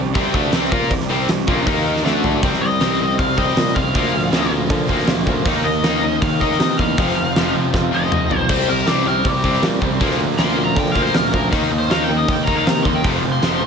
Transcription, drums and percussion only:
0.15 kick loud
0.15 open hi-hat medium
0.34 kick loud
0.52 snare loud
0.52 open hi-hat medium
0.72 kick loud
0.91 kick medium
0.91 open hi-hat medium
1.00 snare soft
1.29 snare loud
1.29 open hi-hat medium
1.48 kick loud
1.67 kick loud
1.67 open hi-hat medium
1.96 snare soft
2.06 snare medium
2.24 floor tom medium
2.43 kick loud
2.43 open hi-hat medium
2.53 snare soft
2.81 snare medium
2.81 open hi-hat soft
3.19 kick loud
3.19 open hi-hat medium
3.38 kick medium
3.48 snare soft
3.57 snare loud
3.57 open hi-hat medium
3.76 kick medium
3.95 kick loud
3.95 open hi-hat medium
4.33 snare medium
4.33 open hi-hat medium
4.70 kick loud
4.70 open hi-hat medium
4.89 kick medium
4.99 snare soft
5.07 snare loud
5.07 open hi-hat medium
5.27 kick medium
5.45 kick loud
5.45 open hi-hat medium
5.84 snare loud
5.84 open hi-hat soft
6.22 kick loud
6.22 open hi-hat medium
6.41 kick medium
6.52 snare soft
6.60 snare loud
6.60 open hi-hat medium
6.79 kick medium
6.98 kick loud
6.98 open hi-hat medium
7.09 snare soft
7.36 snare loud
7.36 open hi-hat medium
7.74 kick loud
7.74 snare medium
8.12 mid tom loud
8.31 floor tom medium
8.49 kick loud
8.49 crash loud
8.87 snare medium
8.87 open hi-hat soft
9.25 kick loud
9.25 open hi-hat medium
9.44 kick medium
9.54 snare soft
9.63 snare loud
9.63 open hi-hat medium
9.82 kick medium
10.01 kick loud
10.01 open hi-hat medium
10.10 snare soft
10.38 snare loud
10.38 open hi-hat medium
10.76 kick loud
10.76 open hi-hat medium
10.95 kick medium
11.05 snare soft
11.14 snare loud
11.14 open hi-hat medium
11.34 kick medium
11.52 kick loud
11.52 open hi-hat medium
11.91 snare loud
11.91 open hi-hat medium
12.28 kick loud
12.28 open hi-hat medium
12.47 kick medium
12.67 snare loud
12.67 open hi-hat medium
12.85 kick medium
13.04 kick loud
13.04 open hi-hat medium
13.42 snare loud
13.42 open hi-hat soft

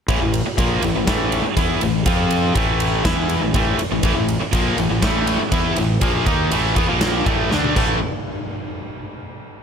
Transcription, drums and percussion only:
0.08 kick loud
0.08 ride medium
0.34 ride medium
0.58 kick loud
0.58 ride medium
0.82 ride medium
1.07 kick loud
1.07 snare loud
1.07 ride loud
1.32 ride medium
1.57 kick loud
1.57 snare soft
1.57 ride medium
1.81 ride medium
2.06 kick loud
2.06 ride loud
2.31 ride medium
2.55 kick loud
2.55 ride medium
2.80 ride medium
3.05 kick loud
3.05 snare loud
3.05 ride medium
3.29 ride medium
3.54 kick loud
3.54 ride medium
3.79 ride medium
4.03 kick loud
4.03 ride medium
4.28 ride medium
4.53 kick loud
4.53 ride loud
4.78 ride medium
5.02 kick loud
5.02 snare loud
5.02 ride loud
5.27 ride medium
5.52 kick loud
5.52 ride loud
5.76 ride medium
6.01 kick loud
6.01 ride loud
6.26 kick loud
6.26 ride medium
6.51 ride loud
6.76 kick loud
6.76 ride medium
7.01 snare loud
7.01 ride medium
7.26 kick loud
7.26 ride medium
7.51 snare medium
7.64 high tom medium
7.76 kick loud
7.76 crash medium

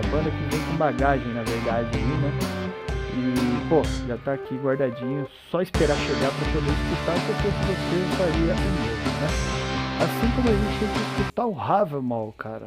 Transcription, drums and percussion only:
0.03 kick loud
0.03 crash medium
0.51 snare loud
0.51 tambourine medium
0.51 crash medium
0.99 kick loud
0.99 crash medium
1.46 snare loud
1.46 tambourine medium
1.46 crash medium
1.93 kick loud
1.93 crash medium
2.41 snare loud
2.41 tambourine loud
2.41 crash medium
2.88 kick loud
2.88 crash medium
3.36 snare loud
3.36 tambourine loud
3.36 crash medium
3.84 kick loud
3.84 crash loud
5.74 kick loud
5.74 crash loud
6.21 snare loud
6.21 open hi-hat medium
6.45 kick loud
6.68 kick loud
6.68 open hi-hat medium
7.15 snare loud
7.15 open hi-hat medium
7.40 kick medium
7.51 kick medium
7.63 kick loud
7.63 open hi-hat medium
8.11 snare loud
8.11 open hi-hat medium
8.34 kick loud
8.58 kick loud
8.58 open hi-hat medium
9.05 snare loud
9.05 open hi-hat medium
9.29 kick loud
9.29 crash loud
9.99 snare loud
9.99 open hi-hat medium
10.23 kick medium
10.47 kick loud
10.47 open hi-hat medium
10.94 snare loud
10.94 open hi-hat medium
11.18 kick medium

